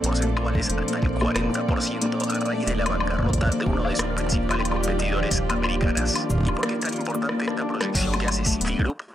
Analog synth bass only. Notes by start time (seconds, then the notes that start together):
0.04 A#1
0.70 F1
1.03 A#1
1.36 F1
2.67 D#1
3.33 A#1
3.66 D#1
3.99 D#1
5.31 D#1
5.97 A#1
6.30 D#1
7.95 G1
8.61 D1